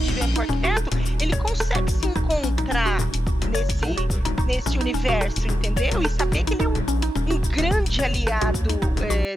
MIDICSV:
0, 0, Header, 1, 4, 480
1, 0, Start_track
1, 0, Key_signature, -6, "minor"
1, 0, Tempo, 555556
1, 1863, Time_signature, 4, 2, 24, 8
1, 7991, End_track
2, 0, Start_track
2, 0, Title_t, "Synth pluck"
2, 0, Program_c, 0, 84
2, 182, Note_on_c, 0, 61, 68
2, 297, Note_off_c, 0, 61, 0
2, 310, Note_on_c, 0, 63, 97
2, 417, Note_off_c, 0, 63, 0
2, 426, Note_on_c, 0, 61, 76
2, 545, Note_off_c, 0, 61, 0
2, 553, Note_on_c, 0, 66, 75
2, 658, Note_off_c, 0, 66, 0
2, 1143, Note_on_c, 0, 73, 103
2, 1264, Note_off_c, 0, 73, 0
2, 1516, Note_on_c, 0, 66, 74
2, 1620, Note_off_c, 0, 66, 0
2, 1751, Note_on_c, 0, 63, 73
2, 1815, Note_off_c, 0, 63, 0
2, 1864, Note_on_c, 0, 63, 97
2, 1985, Note_off_c, 0, 63, 0
2, 2104, Note_on_c, 0, 61, 68
2, 2218, Note_off_c, 0, 61, 0
2, 2229, Note_on_c, 0, 63, 99
2, 2336, Note_off_c, 0, 63, 0
2, 2343, Note_on_c, 0, 61, 80
2, 2464, Note_off_c, 0, 61, 0
2, 2469, Note_on_c, 0, 66, 74
2, 2576, Note_off_c, 0, 66, 0
2, 3063, Note_on_c, 0, 73, 102
2, 3184, Note_off_c, 0, 73, 0
2, 3433, Note_on_c, 0, 66, 79
2, 3538, Note_off_c, 0, 66, 0
2, 3673, Note_on_c, 0, 63, 73
2, 3735, Note_off_c, 0, 63, 0
2, 3784, Note_on_c, 0, 63, 96
2, 3904, Note_off_c, 0, 63, 0
2, 4027, Note_on_c, 0, 61, 67
2, 4140, Note_off_c, 0, 61, 0
2, 4153, Note_on_c, 0, 63, 100
2, 4258, Note_off_c, 0, 63, 0
2, 4269, Note_on_c, 0, 61, 79
2, 4387, Note_off_c, 0, 61, 0
2, 4394, Note_on_c, 0, 66, 77
2, 4499, Note_off_c, 0, 66, 0
2, 4984, Note_on_c, 0, 73, 102
2, 5105, Note_off_c, 0, 73, 0
2, 5352, Note_on_c, 0, 66, 75
2, 5458, Note_off_c, 0, 66, 0
2, 5592, Note_on_c, 0, 63, 74
2, 5655, Note_off_c, 0, 63, 0
2, 5702, Note_on_c, 0, 63, 96
2, 5824, Note_off_c, 0, 63, 0
2, 5942, Note_on_c, 0, 61, 71
2, 6057, Note_off_c, 0, 61, 0
2, 6070, Note_on_c, 0, 63, 99
2, 6177, Note_off_c, 0, 63, 0
2, 6181, Note_on_c, 0, 61, 82
2, 6303, Note_off_c, 0, 61, 0
2, 6311, Note_on_c, 0, 66, 76
2, 6417, Note_off_c, 0, 66, 0
2, 6902, Note_on_c, 0, 73, 104
2, 7024, Note_off_c, 0, 73, 0
2, 7271, Note_on_c, 0, 66, 75
2, 7377, Note_off_c, 0, 66, 0
2, 7511, Note_on_c, 0, 63, 67
2, 7574, Note_off_c, 0, 63, 0
2, 7624, Note_on_c, 0, 63, 100
2, 7745, Note_off_c, 0, 63, 0
2, 7863, Note_on_c, 0, 66, 75
2, 7978, Note_off_c, 0, 66, 0
2, 7991, End_track
3, 0, Start_track
3, 0, Title_t, "Analog synth bass"
3, 0, Program_c, 1, 38
3, 0, Note_on_c, 1, 27, 103
3, 129, Note_off_c, 1, 27, 0
3, 182, Note_on_c, 1, 34, 110
3, 370, Note_off_c, 1, 34, 0
3, 419, Note_on_c, 1, 27, 98
3, 741, Note_off_c, 1, 27, 0
3, 788, Note_on_c, 1, 27, 107
3, 1222, Note_off_c, 1, 27, 0
3, 1269, Note_on_c, 1, 27, 84
3, 1623, Note_on_c, 1, 32, 101
3, 1636, Note_off_c, 1, 27, 0
3, 1810, Note_off_c, 1, 32, 0
3, 1861, Note_on_c, 1, 27, 104
3, 2049, Note_off_c, 1, 27, 0
3, 2102, Note_on_c, 1, 34, 103
3, 2290, Note_off_c, 1, 34, 0
3, 2343, Note_on_c, 1, 27, 96
3, 2663, Note_off_c, 1, 27, 0
3, 2709, Note_on_c, 1, 27, 102
3, 3056, Note_off_c, 1, 27, 0
3, 3062, Note_on_c, 1, 30, 99
3, 3303, Note_on_c, 1, 34, 94
3, 3316, Note_off_c, 1, 30, 0
3, 3401, Note_off_c, 1, 34, 0
3, 3433, Note_on_c, 1, 27, 78
3, 3742, Note_off_c, 1, 27, 0
3, 3781, Note_on_c, 1, 27, 95
3, 3970, Note_off_c, 1, 27, 0
3, 4024, Note_on_c, 1, 34, 106
3, 4211, Note_off_c, 1, 34, 0
3, 4263, Note_on_c, 1, 27, 92
3, 4583, Note_off_c, 1, 27, 0
3, 4632, Note_on_c, 1, 27, 107
3, 5063, Note_off_c, 1, 27, 0
3, 5109, Note_on_c, 1, 27, 85
3, 5459, Note_on_c, 1, 32, 106
3, 5472, Note_off_c, 1, 27, 0
3, 5648, Note_off_c, 1, 32, 0
3, 5699, Note_on_c, 1, 27, 96
3, 5888, Note_off_c, 1, 27, 0
3, 5940, Note_on_c, 1, 34, 110
3, 6129, Note_off_c, 1, 34, 0
3, 6178, Note_on_c, 1, 27, 96
3, 6500, Note_off_c, 1, 27, 0
3, 6545, Note_on_c, 1, 27, 114
3, 6899, Note_off_c, 1, 27, 0
3, 6904, Note_on_c, 1, 30, 98
3, 7144, Note_on_c, 1, 34, 104
3, 7157, Note_off_c, 1, 30, 0
3, 7241, Note_off_c, 1, 34, 0
3, 7273, Note_on_c, 1, 34, 98
3, 7358, Note_off_c, 1, 34, 0
3, 7380, Note_on_c, 1, 39, 90
3, 7569, Note_off_c, 1, 39, 0
3, 7620, Note_on_c, 1, 27, 100
3, 7809, Note_off_c, 1, 27, 0
3, 7860, Note_on_c, 1, 34, 104
3, 7991, Note_off_c, 1, 34, 0
3, 7991, End_track
4, 0, Start_track
4, 0, Title_t, "Drums"
4, 71, Note_on_c, 9, 42, 31
4, 71, Note_on_c, 9, 64, 78
4, 77, Note_on_c, 9, 69, 21
4, 158, Note_off_c, 9, 42, 0
4, 158, Note_off_c, 9, 64, 0
4, 163, Note_off_c, 9, 69, 0
4, 188, Note_on_c, 9, 69, 70
4, 274, Note_off_c, 9, 69, 0
4, 308, Note_on_c, 9, 42, 59
4, 314, Note_on_c, 9, 69, 36
4, 395, Note_off_c, 9, 42, 0
4, 400, Note_off_c, 9, 69, 0
4, 423, Note_on_c, 9, 64, 74
4, 428, Note_on_c, 9, 69, 42
4, 509, Note_off_c, 9, 64, 0
4, 514, Note_off_c, 9, 69, 0
4, 557, Note_on_c, 9, 69, 22
4, 643, Note_off_c, 9, 69, 0
4, 662, Note_on_c, 9, 37, 86
4, 668, Note_on_c, 9, 69, 78
4, 749, Note_off_c, 9, 37, 0
4, 754, Note_off_c, 9, 69, 0
4, 791, Note_on_c, 9, 42, 54
4, 791, Note_on_c, 9, 64, 76
4, 797, Note_on_c, 9, 69, 31
4, 878, Note_off_c, 9, 42, 0
4, 878, Note_off_c, 9, 64, 0
4, 883, Note_off_c, 9, 69, 0
4, 913, Note_on_c, 9, 69, 45
4, 999, Note_off_c, 9, 69, 0
4, 1034, Note_on_c, 9, 42, 46
4, 1039, Note_on_c, 9, 69, 22
4, 1120, Note_off_c, 9, 42, 0
4, 1125, Note_off_c, 9, 69, 0
4, 1142, Note_on_c, 9, 36, 110
4, 1145, Note_on_c, 9, 64, 82
4, 1150, Note_on_c, 9, 69, 80
4, 1229, Note_off_c, 9, 36, 0
4, 1231, Note_off_c, 9, 64, 0
4, 1236, Note_off_c, 9, 69, 0
4, 1274, Note_on_c, 9, 42, 64
4, 1280, Note_on_c, 9, 69, 34
4, 1361, Note_off_c, 9, 42, 0
4, 1366, Note_off_c, 9, 69, 0
4, 1384, Note_on_c, 9, 37, 79
4, 1390, Note_on_c, 9, 69, 46
4, 1471, Note_off_c, 9, 37, 0
4, 1476, Note_off_c, 9, 69, 0
4, 1511, Note_on_c, 9, 42, 48
4, 1511, Note_on_c, 9, 64, 83
4, 1517, Note_on_c, 9, 69, 23
4, 1598, Note_off_c, 9, 42, 0
4, 1598, Note_off_c, 9, 64, 0
4, 1603, Note_off_c, 9, 69, 0
4, 1623, Note_on_c, 9, 36, 102
4, 1627, Note_on_c, 9, 69, 76
4, 1709, Note_off_c, 9, 36, 0
4, 1713, Note_off_c, 9, 69, 0
4, 1751, Note_on_c, 9, 42, 58
4, 1757, Note_on_c, 9, 69, 32
4, 1838, Note_off_c, 9, 42, 0
4, 1843, Note_off_c, 9, 69, 0
4, 1862, Note_on_c, 9, 36, 127
4, 1862, Note_on_c, 9, 64, 74
4, 1868, Note_on_c, 9, 69, 46
4, 1949, Note_off_c, 9, 36, 0
4, 1949, Note_off_c, 9, 64, 0
4, 1954, Note_off_c, 9, 69, 0
4, 1991, Note_on_c, 9, 42, 31
4, 1996, Note_on_c, 9, 69, 24
4, 2077, Note_off_c, 9, 42, 0
4, 2083, Note_off_c, 9, 69, 0
4, 2108, Note_on_c, 9, 69, 76
4, 2195, Note_off_c, 9, 69, 0
4, 2231, Note_on_c, 9, 42, 57
4, 2231, Note_on_c, 9, 64, 81
4, 2236, Note_on_c, 9, 69, 36
4, 2317, Note_off_c, 9, 42, 0
4, 2317, Note_off_c, 9, 64, 0
4, 2322, Note_off_c, 9, 69, 0
4, 2348, Note_on_c, 9, 69, 43
4, 2434, Note_off_c, 9, 69, 0
4, 2475, Note_on_c, 9, 69, 23
4, 2561, Note_off_c, 9, 69, 0
4, 2581, Note_on_c, 9, 64, 72
4, 2586, Note_on_c, 9, 69, 78
4, 2667, Note_off_c, 9, 64, 0
4, 2673, Note_off_c, 9, 69, 0
4, 2710, Note_on_c, 9, 42, 54
4, 2715, Note_on_c, 9, 69, 35
4, 2796, Note_off_c, 9, 42, 0
4, 2801, Note_off_c, 9, 69, 0
4, 2822, Note_on_c, 9, 36, 106
4, 2827, Note_on_c, 9, 69, 45
4, 2908, Note_off_c, 9, 36, 0
4, 2913, Note_off_c, 9, 69, 0
4, 2952, Note_on_c, 9, 42, 42
4, 2952, Note_on_c, 9, 64, 75
4, 2958, Note_on_c, 9, 69, 22
4, 3039, Note_off_c, 9, 42, 0
4, 3039, Note_off_c, 9, 64, 0
4, 3044, Note_off_c, 9, 69, 0
4, 3069, Note_on_c, 9, 69, 80
4, 3155, Note_off_c, 9, 69, 0
4, 3189, Note_on_c, 9, 36, 65
4, 3193, Note_on_c, 9, 42, 61
4, 3198, Note_on_c, 9, 69, 37
4, 3275, Note_off_c, 9, 36, 0
4, 3279, Note_off_c, 9, 42, 0
4, 3285, Note_off_c, 9, 69, 0
4, 3307, Note_on_c, 9, 37, 80
4, 3307, Note_on_c, 9, 64, 78
4, 3312, Note_on_c, 9, 69, 47
4, 3393, Note_off_c, 9, 37, 0
4, 3393, Note_off_c, 9, 64, 0
4, 3398, Note_off_c, 9, 69, 0
4, 3435, Note_on_c, 9, 42, 47
4, 3440, Note_on_c, 9, 69, 23
4, 3521, Note_off_c, 9, 42, 0
4, 3527, Note_off_c, 9, 69, 0
4, 3541, Note_on_c, 9, 36, 106
4, 3550, Note_on_c, 9, 69, 81
4, 3628, Note_off_c, 9, 36, 0
4, 3636, Note_off_c, 9, 69, 0
4, 3675, Note_on_c, 9, 42, 58
4, 3675, Note_on_c, 9, 64, 80
4, 3681, Note_on_c, 9, 69, 34
4, 3762, Note_off_c, 9, 42, 0
4, 3762, Note_off_c, 9, 64, 0
4, 3767, Note_off_c, 9, 69, 0
4, 3782, Note_on_c, 9, 36, 127
4, 3794, Note_on_c, 9, 69, 46
4, 3868, Note_off_c, 9, 36, 0
4, 3880, Note_off_c, 9, 69, 0
4, 3912, Note_on_c, 9, 42, 29
4, 3918, Note_on_c, 9, 69, 23
4, 3999, Note_off_c, 9, 42, 0
4, 4004, Note_off_c, 9, 69, 0
4, 4026, Note_on_c, 9, 64, 65
4, 4032, Note_on_c, 9, 69, 82
4, 4113, Note_off_c, 9, 64, 0
4, 4118, Note_off_c, 9, 69, 0
4, 4155, Note_on_c, 9, 42, 53
4, 4160, Note_on_c, 9, 69, 35
4, 4241, Note_off_c, 9, 42, 0
4, 4247, Note_off_c, 9, 69, 0
4, 4271, Note_on_c, 9, 69, 47
4, 4357, Note_off_c, 9, 69, 0
4, 4392, Note_on_c, 9, 64, 71
4, 4398, Note_on_c, 9, 69, 23
4, 4479, Note_off_c, 9, 64, 0
4, 4484, Note_off_c, 9, 69, 0
4, 4502, Note_on_c, 9, 37, 83
4, 4507, Note_on_c, 9, 69, 85
4, 4588, Note_off_c, 9, 37, 0
4, 4594, Note_off_c, 9, 69, 0
4, 4633, Note_on_c, 9, 42, 57
4, 4638, Note_on_c, 9, 69, 37
4, 4719, Note_off_c, 9, 42, 0
4, 4725, Note_off_c, 9, 69, 0
4, 4741, Note_on_c, 9, 64, 71
4, 4747, Note_on_c, 9, 69, 47
4, 4828, Note_off_c, 9, 64, 0
4, 4833, Note_off_c, 9, 69, 0
4, 4870, Note_on_c, 9, 42, 46
4, 4876, Note_on_c, 9, 69, 24
4, 4957, Note_off_c, 9, 42, 0
4, 4962, Note_off_c, 9, 69, 0
4, 4980, Note_on_c, 9, 36, 115
4, 4989, Note_on_c, 9, 69, 86
4, 5067, Note_off_c, 9, 36, 0
4, 5075, Note_off_c, 9, 69, 0
4, 5110, Note_on_c, 9, 42, 58
4, 5110, Note_on_c, 9, 64, 75
4, 5116, Note_on_c, 9, 69, 36
4, 5197, Note_off_c, 9, 42, 0
4, 5197, Note_off_c, 9, 64, 0
4, 5202, Note_off_c, 9, 69, 0
4, 5224, Note_on_c, 9, 37, 77
4, 5229, Note_on_c, 9, 69, 46
4, 5310, Note_off_c, 9, 37, 0
4, 5315, Note_off_c, 9, 69, 0
4, 5351, Note_on_c, 9, 42, 46
4, 5357, Note_on_c, 9, 69, 24
4, 5437, Note_off_c, 9, 42, 0
4, 5443, Note_off_c, 9, 69, 0
4, 5460, Note_on_c, 9, 36, 112
4, 5464, Note_on_c, 9, 64, 75
4, 5470, Note_on_c, 9, 69, 85
4, 5547, Note_off_c, 9, 36, 0
4, 5551, Note_off_c, 9, 64, 0
4, 5556, Note_off_c, 9, 69, 0
4, 5593, Note_on_c, 9, 42, 52
4, 5598, Note_on_c, 9, 69, 35
4, 5679, Note_off_c, 9, 42, 0
4, 5684, Note_off_c, 9, 69, 0
4, 5699, Note_on_c, 9, 36, 127
4, 5709, Note_on_c, 9, 69, 44
4, 5786, Note_off_c, 9, 36, 0
4, 5795, Note_off_c, 9, 69, 0
4, 5833, Note_on_c, 9, 42, 28
4, 5833, Note_on_c, 9, 64, 75
4, 5838, Note_on_c, 9, 69, 22
4, 5920, Note_off_c, 9, 42, 0
4, 5920, Note_off_c, 9, 64, 0
4, 5925, Note_off_c, 9, 69, 0
4, 5947, Note_on_c, 9, 69, 76
4, 6034, Note_off_c, 9, 69, 0
4, 6068, Note_on_c, 9, 42, 52
4, 6074, Note_on_c, 9, 69, 36
4, 6155, Note_off_c, 9, 42, 0
4, 6160, Note_off_c, 9, 69, 0
4, 6183, Note_on_c, 9, 64, 74
4, 6188, Note_on_c, 9, 69, 44
4, 6269, Note_off_c, 9, 64, 0
4, 6274, Note_off_c, 9, 69, 0
4, 6315, Note_on_c, 9, 69, 22
4, 6402, Note_off_c, 9, 69, 0
4, 6419, Note_on_c, 9, 36, 63
4, 6429, Note_on_c, 9, 69, 83
4, 6506, Note_off_c, 9, 36, 0
4, 6515, Note_off_c, 9, 69, 0
4, 6552, Note_on_c, 9, 42, 56
4, 6552, Note_on_c, 9, 64, 77
4, 6558, Note_on_c, 9, 69, 34
4, 6639, Note_off_c, 9, 42, 0
4, 6639, Note_off_c, 9, 64, 0
4, 6644, Note_off_c, 9, 69, 0
4, 6660, Note_on_c, 9, 36, 119
4, 6668, Note_on_c, 9, 69, 46
4, 6746, Note_off_c, 9, 36, 0
4, 6754, Note_off_c, 9, 69, 0
4, 6793, Note_on_c, 9, 42, 39
4, 6798, Note_on_c, 9, 69, 23
4, 6879, Note_off_c, 9, 42, 0
4, 6884, Note_off_c, 9, 69, 0
4, 6903, Note_on_c, 9, 64, 73
4, 6908, Note_on_c, 9, 69, 85
4, 6989, Note_off_c, 9, 64, 0
4, 6994, Note_off_c, 9, 69, 0
4, 7028, Note_on_c, 9, 36, 63
4, 7034, Note_on_c, 9, 42, 55
4, 7040, Note_on_c, 9, 69, 36
4, 7115, Note_off_c, 9, 36, 0
4, 7120, Note_off_c, 9, 42, 0
4, 7126, Note_off_c, 9, 69, 0
4, 7143, Note_on_c, 9, 37, 73
4, 7149, Note_on_c, 9, 69, 46
4, 7230, Note_off_c, 9, 37, 0
4, 7235, Note_off_c, 9, 69, 0
4, 7270, Note_on_c, 9, 42, 43
4, 7270, Note_on_c, 9, 64, 81
4, 7276, Note_on_c, 9, 69, 23
4, 7357, Note_off_c, 9, 42, 0
4, 7357, Note_off_c, 9, 64, 0
4, 7362, Note_off_c, 9, 69, 0
4, 7381, Note_on_c, 9, 36, 107
4, 7387, Note_on_c, 9, 69, 76
4, 7467, Note_off_c, 9, 36, 0
4, 7474, Note_off_c, 9, 69, 0
4, 7512, Note_on_c, 9, 42, 55
4, 7518, Note_on_c, 9, 69, 33
4, 7599, Note_off_c, 9, 42, 0
4, 7604, Note_off_c, 9, 69, 0
4, 7621, Note_on_c, 9, 36, 127
4, 7628, Note_on_c, 9, 69, 43
4, 7707, Note_off_c, 9, 36, 0
4, 7714, Note_off_c, 9, 69, 0
4, 7751, Note_on_c, 9, 42, 29
4, 7751, Note_on_c, 9, 64, 79
4, 7756, Note_on_c, 9, 69, 22
4, 7837, Note_off_c, 9, 42, 0
4, 7837, Note_off_c, 9, 64, 0
4, 7843, Note_off_c, 9, 69, 0
4, 7867, Note_on_c, 9, 69, 73
4, 7954, Note_off_c, 9, 69, 0
4, 7991, End_track
0, 0, End_of_file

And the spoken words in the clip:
de VM para o arquiteto, ele consegue se encontrar nesse, nesse universo, entendeu? E saber que ele é um, um grande aliado é,